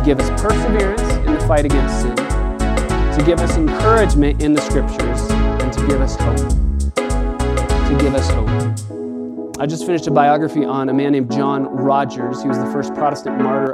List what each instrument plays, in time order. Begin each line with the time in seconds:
Already playing: synth keys B3 D#4 E4 G#4
0.19 analog synth bass F#1, synth keys B3 D#4 E4 G#4, cross-stick, shaker
0.38 shaker
0.49 analog synth bass G#1, synth keys B3 D#4 E4 G#4, kick, shaker
0.80 cross-stick, shaker
0.97 analog synth bass F#1, synth keys B3 D#4 E4 G#4, shaker
1.10 analog synth bass E1, kick, cross-stick, shaker
1.27 synth keys B3 D#4 E4 G#4
1.40 analog synth bass E1, mid tom, shaker
1.57 shaker
1.70 analog synth bass F#1, synth keys A3 C#4 E4 F#4, kick, shaker
2.00 shaker
2.17 synth keys A3 C#4 E4 F#4, cross-stick, shaker
2.30 kick, shaker
2.59 analog synth bass G#1, synth keys A3 C#4 E4 F#4, shaker
2.77 cross-stick, shaker
2.89 analog synth bass A1, synth keys A3 C#4 E4 F#4, kick, shaker
3.19 cross-stick, shaker
3.37 analog synth bass B1, synth keys A3 C#4 E4 F#4, shaker
3.50 kick, cross-stick, shaker
3.67 synth keys A3 C#4 E4 F#4
3.79 analog synth bass A1, synth keys A3 C#4 E4 G#4, mid tom, shaker
3.97 shaker
4.10 kick, shaker
4.40 shaker
4.57 synth keys A3 C#4 E4 G#4, cross-stick, shaker
4.70 kick, shaker
4.99 analog synth bass G#1, synth keys A3 C#4 E4 G#4, cross-stick, shaker
5.18 shaker
5.29 analog synth bass A1, synth keys A3 C#4 E4 G#4, kick, shaker
5.60 cross-stick, shaker
5.77 analog synth bass B1, synth keys A3 C#4 E4 G#4, shaker
5.90 analog synth bass A1, kick, cross-stick, shaker
6.19 analog synth bass C#2, synth keys B3 C#4 E4 G#4, mid tom, shaker
6.37 shaker
6.50 analog synth bass C#2, kick, shaker
6.80 shaker
6.97 synth keys B3 C#4 E4 G#4, cross-stick, shaker
7.10 kick, shaker
7.39 analog synth bass B1, synth keys B3 C#4 E4 G#4, shaker
7.57 cross-stick, shaker
7.69 analog synth bass C#2, synth keys B3 C#4 E4 G#4, kick, shaker
7.99 cross-stick, open hi-hat, shaker
8.17 analog synth bass E2, synth keys B3 C#4 E4 G#4, shaker
8.30 kick, cross-stick, shaker
8.47 synth keys B3 C#4 E4 G#4, mid tom
8.60 mid tom, shaker
8.77 shaker
8.90 synth keys B3 D#4 E4 G#4
9.37 synth keys B3 D#4 E4 G#4
9.80 synth keys B3 D#4 E4 G#4
10.09 synth keys B3 D#4 E4 G#4
10.57 synth keys B3 D#4 E4 G#4
10.87 synth keys B3 D#4 E4 G#4
11.29 synth keys A3 C#4 E4 F#4
11.77 synth keys A3 C#4 E4 F#4
12.19 synth keys A3 C#4 E4 F#4
12.49 synth keys A3 C#4 E4 F#4
12.97 synth keys A3 C#4 E4 F#4
13.27 synth keys A3 C#4 E4 F#4
13.39 synth keys A3 C#4 E4 G#4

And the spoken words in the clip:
give us perseverance in the fight against sin, to give us encouragement in the scriptures, and to give us hope. To give us hope. I just finished a biography on a man named John Rogers. He was the first Protestant martyr